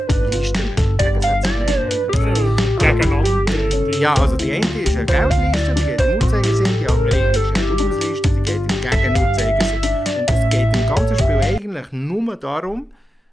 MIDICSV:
0, 0, Header, 1, 5, 480
1, 0, Start_track
1, 0, Key_signature, 0, "minor"
1, 0, Tempo, 453172
1, 102, Time_signature, 9, 3, 24, 8
1, 12263, End_track
2, 0, Start_track
2, 0, Title_t, "Analog synth lead"
2, 0, Program_c, 0, 81
2, 74, Note_on_c, 0, 71, 75
2, 567, Note_off_c, 0, 71, 0
2, 1047, Note_on_c, 0, 74, 103
2, 1158, Note_off_c, 0, 74, 0
2, 1309, Note_on_c, 0, 77, 106
2, 1511, Note_off_c, 0, 77, 0
2, 1517, Note_on_c, 0, 74, 97
2, 1898, Note_off_c, 0, 74, 0
2, 1898, Note_on_c, 0, 72, 97
2, 1991, Note_on_c, 0, 71, 100
2, 2007, Note_off_c, 0, 72, 0
2, 2209, Note_off_c, 0, 71, 0
2, 2215, Note_on_c, 0, 69, 95
2, 2596, Note_off_c, 0, 69, 0
2, 2596, Note_on_c, 0, 67, 95
2, 2710, Note_off_c, 0, 67, 0
2, 2710, Note_on_c, 0, 67, 87
2, 2944, Note_on_c, 0, 65, 83
2, 2959, Note_off_c, 0, 67, 0
2, 3179, Note_off_c, 0, 65, 0
2, 3185, Note_on_c, 0, 64, 94
2, 3423, Note_off_c, 0, 64, 0
2, 3429, Note_on_c, 0, 67, 90
2, 3664, Note_on_c, 0, 69, 86
2, 3680, Note_off_c, 0, 67, 0
2, 4879, Note_off_c, 0, 69, 0
2, 5386, Note_on_c, 0, 72, 104
2, 5615, Note_on_c, 0, 77, 114
2, 5631, Note_off_c, 0, 72, 0
2, 5857, Note_on_c, 0, 74, 99
2, 5873, Note_off_c, 0, 77, 0
2, 6336, Note_off_c, 0, 74, 0
2, 6347, Note_on_c, 0, 72, 90
2, 6564, Note_off_c, 0, 72, 0
2, 6594, Note_on_c, 0, 67, 84
2, 7071, Note_on_c, 0, 69, 81
2, 7087, Note_off_c, 0, 67, 0
2, 7306, Note_on_c, 0, 70, 93
2, 7322, Note_off_c, 0, 69, 0
2, 7541, Note_off_c, 0, 70, 0
2, 7553, Note_on_c, 0, 72, 102
2, 7793, Note_on_c, 0, 69, 94
2, 7809, Note_off_c, 0, 72, 0
2, 8024, Note_off_c, 0, 69, 0
2, 8038, Note_on_c, 0, 67, 81
2, 9185, Note_off_c, 0, 67, 0
2, 9444, Note_on_c, 0, 76, 102
2, 9686, Note_on_c, 0, 77, 117
2, 9701, Note_off_c, 0, 76, 0
2, 9924, Note_on_c, 0, 76, 127
2, 9940, Note_off_c, 0, 77, 0
2, 10651, Note_on_c, 0, 74, 99
2, 10667, Note_off_c, 0, 76, 0
2, 10879, Note_off_c, 0, 74, 0
2, 10885, Note_on_c, 0, 76, 97
2, 11608, Note_on_c, 0, 73, 95
2, 11624, Note_off_c, 0, 76, 0
2, 11868, Note_on_c, 0, 76, 112
2, 11884, Note_off_c, 0, 73, 0
2, 12091, Note_on_c, 0, 77, 100
2, 12107, Note_off_c, 0, 76, 0
2, 12263, Note_off_c, 0, 77, 0
2, 12263, End_track
3, 0, Start_track
3, 0, Title_t, "Grand piano"
3, 0, Program_c, 1, 0
3, 92, Note_on_c, 1, 62, 84
3, 265, Note_off_c, 1, 62, 0
3, 339, Note_on_c, 1, 65, 70
3, 510, Note_off_c, 1, 65, 0
3, 579, Note_on_c, 1, 67, 65
3, 750, Note_off_c, 1, 67, 0
3, 816, Note_on_c, 1, 69, 64
3, 988, Note_off_c, 1, 69, 0
3, 1058, Note_on_c, 1, 67, 81
3, 1399, Note_off_c, 1, 67, 0
3, 1532, Note_on_c, 1, 64, 72
3, 1705, Note_off_c, 1, 64, 0
3, 1778, Note_on_c, 1, 62, 73
3, 2119, Note_off_c, 1, 62, 0
3, 2261, Note_on_c, 1, 61, 92
3, 2430, Note_off_c, 1, 61, 0
3, 2500, Note_on_c, 1, 64, 66
3, 2669, Note_off_c, 1, 64, 0
3, 2735, Note_on_c, 1, 67, 73
3, 2906, Note_off_c, 1, 67, 0
3, 2978, Note_on_c, 1, 69, 66
3, 3148, Note_off_c, 1, 69, 0
3, 3218, Note_on_c, 1, 67, 85
3, 3558, Note_off_c, 1, 67, 0
3, 3694, Note_on_c, 1, 64, 73
3, 3865, Note_off_c, 1, 64, 0
3, 3949, Note_on_c, 1, 61, 70
3, 4285, Note_off_c, 1, 61, 0
3, 4416, Note_on_c, 1, 60, 88
3, 4586, Note_off_c, 1, 60, 0
3, 4651, Note_on_c, 1, 64, 68
3, 4823, Note_off_c, 1, 64, 0
3, 4891, Note_on_c, 1, 65, 73
3, 5063, Note_off_c, 1, 65, 0
3, 5125, Note_on_c, 1, 67, 70
3, 5299, Note_off_c, 1, 67, 0
3, 5374, Note_on_c, 1, 65, 71
3, 5715, Note_off_c, 1, 65, 0
3, 5858, Note_on_c, 1, 64, 80
3, 6028, Note_off_c, 1, 64, 0
3, 6098, Note_on_c, 1, 62, 67
3, 6438, Note_off_c, 1, 62, 0
3, 6571, Note_on_c, 1, 60, 90
3, 6743, Note_off_c, 1, 60, 0
3, 6810, Note_on_c, 1, 64, 70
3, 6982, Note_off_c, 1, 64, 0
3, 7057, Note_on_c, 1, 67, 67
3, 7227, Note_off_c, 1, 67, 0
3, 7287, Note_on_c, 1, 69, 65
3, 7460, Note_off_c, 1, 69, 0
3, 7545, Note_on_c, 1, 67, 75
3, 7882, Note_off_c, 1, 67, 0
3, 8014, Note_on_c, 1, 64, 84
3, 8185, Note_off_c, 1, 64, 0
3, 8257, Note_on_c, 1, 62, 70
3, 8597, Note_off_c, 1, 62, 0
3, 8732, Note_on_c, 1, 62, 79
3, 8904, Note_off_c, 1, 62, 0
3, 8967, Note_on_c, 1, 65, 75
3, 9141, Note_off_c, 1, 65, 0
3, 9207, Note_on_c, 1, 67, 69
3, 9381, Note_off_c, 1, 67, 0
3, 9441, Note_on_c, 1, 69, 66
3, 9617, Note_off_c, 1, 69, 0
3, 9690, Note_on_c, 1, 67, 82
3, 10034, Note_off_c, 1, 67, 0
3, 10161, Note_on_c, 1, 64, 77
3, 10337, Note_off_c, 1, 64, 0
3, 10413, Note_on_c, 1, 62, 66
3, 10756, Note_off_c, 1, 62, 0
3, 10896, Note_on_c, 1, 61, 84
3, 11067, Note_off_c, 1, 61, 0
3, 11130, Note_on_c, 1, 64, 67
3, 11303, Note_off_c, 1, 64, 0
3, 11375, Note_on_c, 1, 67, 72
3, 11547, Note_off_c, 1, 67, 0
3, 11611, Note_on_c, 1, 69, 75
3, 11784, Note_off_c, 1, 69, 0
3, 11845, Note_on_c, 1, 67, 75
3, 12191, Note_off_c, 1, 67, 0
3, 12263, End_track
4, 0, Start_track
4, 0, Title_t, "Upright bass"
4, 0, Program_c, 2, 32
4, 102, Note_on_c, 2, 31, 82
4, 705, Note_off_c, 2, 31, 0
4, 821, Note_on_c, 2, 31, 89
4, 1022, Note_off_c, 2, 31, 0
4, 1061, Note_on_c, 2, 31, 82
4, 1865, Note_off_c, 2, 31, 0
4, 2260, Note_on_c, 2, 33, 99
4, 2863, Note_off_c, 2, 33, 0
4, 2981, Note_on_c, 2, 45, 78
4, 3181, Note_off_c, 2, 45, 0
4, 3217, Note_on_c, 2, 31, 92
4, 4022, Note_off_c, 2, 31, 0
4, 4420, Note_on_c, 2, 38, 93
4, 5022, Note_off_c, 2, 38, 0
4, 5149, Note_on_c, 2, 38, 87
4, 5345, Note_off_c, 2, 38, 0
4, 5387, Note_on_c, 2, 38, 83
4, 6188, Note_off_c, 2, 38, 0
4, 6584, Note_on_c, 2, 33, 88
4, 7184, Note_off_c, 2, 33, 0
4, 7292, Note_on_c, 2, 45, 83
4, 7495, Note_off_c, 2, 45, 0
4, 7535, Note_on_c, 2, 31, 94
4, 8341, Note_off_c, 2, 31, 0
4, 8735, Note_on_c, 2, 31, 85
4, 9340, Note_off_c, 2, 31, 0
4, 9456, Note_on_c, 2, 31, 95
4, 9657, Note_off_c, 2, 31, 0
4, 9700, Note_on_c, 2, 31, 88
4, 10505, Note_off_c, 2, 31, 0
4, 10896, Note_on_c, 2, 33, 107
4, 11501, Note_off_c, 2, 33, 0
4, 11620, Note_on_c, 2, 45, 82
4, 11821, Note_off_c, 2, 45, 0
4, 11857, Note_on_c, 2, 31, 89
4, 12263, Note_off_c, 2, 31, 0
4, 12263, End_track
5, 0, Start_track
5, 0, Title_t, "Drums"
5, 101, Note_on_c, 9, 36, 110
5, 104, Note_on_c, 9, 42, 73
5, 207, Note_off_c, 9, 36, 0
5, 210, Note_off_c, 9, 42, 0
5, 341, Note_on_c, 9, 42, 59
5, 447, Note_off_c, 9, 42, 0
5, 578, Note_on_c, 9, 38, 101
5, 578, Note_on_c, 9, 42, 78
5, 684, Note_off_c, 9, 38, 0
5, 684, Note_off_c, 9, 42, 0
5, 819, Note_on_c, 9, 36, 79
5, 819, Note_on_c, 9, 38, 31
5, 819, Note_on_c, 9, 42, 58
5, 925, Note_off_c, 9, 36, 0
5, 925, Note_off_c, 9, 38, 0
5, 925, Note_off_c, 9, 42, 0
5, 1053, Note_on_c, 9, 42, 75
5, 1058, Note_on_c, 9, 36, 96
5, 1159, Note_off_c, 9, 42, 0
5, 1164, Note_off_c, 9, 36, 0
5, 1296, Note_on_c, 9, 42, 55
5, 1402, Note_off_c, 9, 42, 0
5, 1532, Note_on_c, 9, 38, 108
5, 1532, Note_on_c, 9, 42, 78
5, 1638, Note_off_c, 9, 38, 0
5, 1638, Note_off_c, 9, 42, 0
5, 1776, Note_on_c, 9, 38, 32
5, 1776, Note_on_c, 9, 42, 57
5, 1882, Note_off_c, 9, 38, 0
5, 1882, Note_off_c, 9, 42, 0
5, 2021, Note_on_c, 9, 42, 57
5, 2127, Note_off_c, 9, 42, 0
5, 2257, Note_on_c, 9, 42, 85
5, 2260, Note_on_c, 9, 36, 111
5, 2363, Note_off_c, 9, 42, 0
5, 2366, Note_off_c, 9, 36, 0
5, 2493, Note_on_c, 9, 42, 63
5, 2599, Note_off_c, 9, 42, 0
5, 2735, Note_on_c, 9, 38, 107
5, 2735, Note_on_c, 9, 42, 72
5, 2841, Note_off_c, 9, 38, 0
5, 2841, Note_off_c, 9, 42, 0
5, 2965, Note_on_c, 9, 38, 34
5, 2965, Note_on_c, 9, 42, 61
5, 2976, Note_on_c, 9, 36, 72
5, 3071, Note_off_c, 9, 38, 0
5, 3071, Note_off_c, 9, 42, 0
5, 3082, Note_off_c, 9, 36, 0
5, 3204, Note_on_c, 9, 38, 32
5, 3204, Note_on_c, 9, 42, 72
5, 3214, Note_on_c, 9, 36, 105
5, 3310, Note_off_c, 9, 38, 0
5, 3310, Note_off_c, 9, 42, 0
5, 3320, Note_off_c, 9, 36, 0
5, 3447, Note_on_c, 9, 42, 58
5, 3553, Note_off_c, 9, 42, 0
5, 3679, Note_on_c, 9, 38, 108
5, 3679, Note_on_c, 9, 42, 77
5, 3785, Note_off_c, 9, 38, 0
5, 3785, Note_off_c, 9, 42, 0
5, 3929, Note_on_c, 9, 42, 55
5, 4035, Note_off_c, 9, 42, 0
5, 4159, Note_on_c, 9, 42, 57
5, 4265, Note_off_c, 9, 42, 0
5, 4406, Note_on_c, 9, 42, 71
5, 4415, Note_on_c, 9, 36, 112
5, 4512, Note_off_c, 9, 42, 0
5, 4521, Note_off_c, 9, 36, 0
5, 4652, Note_on_c, 9, 42, 54
5, 4758, Note_off_c, 9, 42, 0
5, 4899, Note_on_c, 9, 38, 94
5, 4899, Note_on_c, 9, 42, 72
5, 5005, Note_off_c, 9, 38, 0
5, 5005, Note_off_c, 9, 42, 0
5, 5148, Note_on_c, 9, 42, 57
5, 5254, Note_off_c, 9, 42, 0
5, 5383, Note_on_c, 9, 36, 105
5, 5383, Note_on_c, 9, 42, 77
5, 5488, Note_off_c, 9, 42, 0
5, 5489, Note_off_c, 9, 36, 0
5, 5623, Note_on_c, 9, 36, 67
5, 5628, Note_on_c, 9, 42, 58
5, 5729, Note_off_c, 9, 36, 0
5, 5734, Note_off_c, 9, 42, 0
5, 5864, Note_on_c, 9, 38, 100
5, 5864, Note_on_c, 9, 42, 84
5, 5970, Note_off_c, 9, 38, 0
5, 5970, Note_off_c, 9, 42, 0
5, 6109, Note_on_c, 9, 38, 31
5, 6109, Note_on_c, 9, 42, 65
5, 6215, Note_off_c, 9, 38, 0
5, 6215, Note_off_c, 9, 42, 0
5, 6338, Note_on_c, 9, 36, 63
5, 6340, Note_on_c, 9, 42, 51
5, 6444, Note_off_c, 9, 36, 0
5, 6446, Note_off_c, 9, 42, 0
5, 6576, Note_on_c, 9, 36, 110
5, 6576, Note_on_c, 9, 42, 78
5, 6682, Note_off_c, 9, 36, 0
5, 6682, Note_off_c, 9, 42, 0
5, 6817, Note_on_c, 9, 38, 37
5, 6817, Note_on_c, 9, 42, 66
5, 6923, Note_off_c, 9, 38, 0
5, 6923, Note_off_c, 9, 42, 0
5, 7046, Note_on_c, 9, 38, 100
5, 7046, Note_on_c, 9, 42, 75
5, 7152, Note_off_c, 9, 38, 0
5, 7152, Note_off_c, 9, 42, 0
5, 7292, Note_on_c, 9, 42, 61
5, 7293, Note_on_c, 9, 36, 76
5, 7398, Note_off_c, 9, 42, 0
5, 7399, Note_off_c, 9, 36, 0
5, 7532, Note_on_c, 9, 36, 93
5, 7533, Note_on_c, 9, 42, 78
5, 7638, Note_off_c, 9, 36, 0
5, 7639, Note_off_c, 9, 42, 0
5, 7773, Note_on_c, 9, 42, 57
5, 7879, Note_off_c, 9, 42, 0
5, 8000, Note_on_c, 9, 38, 97
5, 8000, Note_on_c, 9, 42, 69
5, 8106, Note_off_c, 9, 38, 0
5, 8106, Note_off_c, 9, 42, 0
5, 8243, Note_on_c, 9, 42, 53
5, 8349, Note_off_c, 9, 42, 0
5, 8487, Note_on_c, 9, 42, 52
5, 8593, Note_off_c, 9, 42, 0
5, 8726, Note_on_c, 9, 42, 84
5, 8730, Note_on_c, 9, 36, 103
5, 8832, Note_off_c, 9, 42, 0
5, 8836, Note_off_c, 9, 36, 0
5, 8968, Note_on_c, 9, 42, 59
5, 9074, Note_off_c, 9, 42, 0
5, 9208, Note_on_c, 9, 38, 96
5, 9208, Note_on_c, 9, 42, 74
5, 9314, Note_off_c, 9, 38, 0
5, 9314, Note_off_c, 9, 42, 0
5, 9448, Note_on_c, 9, 38, 33
5, 9448, Note_on_c, 9, 42, 59
5, 9453, Note_on_c, 9, 36, 82
5, 9553, Note_off_c, 9, 38, 0
5, 9553, Note_off_c, 9, 42, 0
5, 9559, Note_off_c, 9, 36, 0
5, 9696, Note_on_c, 9, 36, 109
5, 9702, Note_on_c, 9, 42, 79
5, 9802, Note_off_c, 9, 36, 0
5, 9808, Note_off_c, 9, 42, 0
5, 9940, Note_on_c, 9, 42, 65
5, 10046, Note_off_c, 9, 42, 0
5, 10174, Note_on_c, 9, 38, 107
5, 10174, Note_on_c, 9, 42, 78
5, 10280, Note_off_c, 9, 38, 0
5, 10280, Note_off_c, 9, 42, 0
5, 10412, Note_on_c, 9, 42, 61
5, 10518, Note_off_c, 9, 42, 0
5, 10654, Note_on_c, 9, 38, 34
5, 10654, Note_on_c, 9, 42, 60
5, 10760, Note_off_c, 9, 38, 0
5, 10760, Note_off_c, 9, 42, 0
5, 10887, Note_on_c, 9, 42, 89
5, 10895, Note_on_c, 9, 36, 104
5, 10993, Note_off_c, 9, 42, 0
5, 11001, Note_off_c, 9, 36, 0
5, 11136, Note_on_c, 9, 42, 64
5, 11242, Note_off_c, 9, 42, 0
5, 11375, Note_on_c, 9, 38, 94
5, 11375, Note_on_c, 9, 42, 70
5, 11481, Note_off_c, 9, 38, 0
5, 11481, Note_off_c, 9, 42, 0
5, 11616, Note_on_c, 9, 36, 80
5, 11616, Note_on_c, 9, 42, 58
5, 11722, Note_off_c, 9, 36, 0
5, 11722, Note_off_c, 9, 42, 0
5, 11846, Note_on_c, 9, 42, 80
5, 11856, Note_on_c, 9, 36, 101
5, 11952, Note_off_c, 9, 42, 0
5, 11962, Note_off_c, 9, 36, 0
5, 12100, Note_on_c, 9, 38, 34
5, 12100, Note_on_c, 9, 42, 56
5, 12206, Note_off_c, 9, 38, 0
5, 12206, Note_off_c, 9, 42, 0
5, 12263, End_track
0, 0, End_of_file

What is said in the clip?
Listen. Gegensätzlich, nein, nein, wie kann man sagen? Ja, so Also- gegenangehende. Ja, also die eine ist eine Geldliste, die geht im Uhrzeigersinn, die andere ist eine Raumesliste, die geht im Gegenuhrzeigersinn. Und es geht im ganzen Spiel eigentlich nur darum,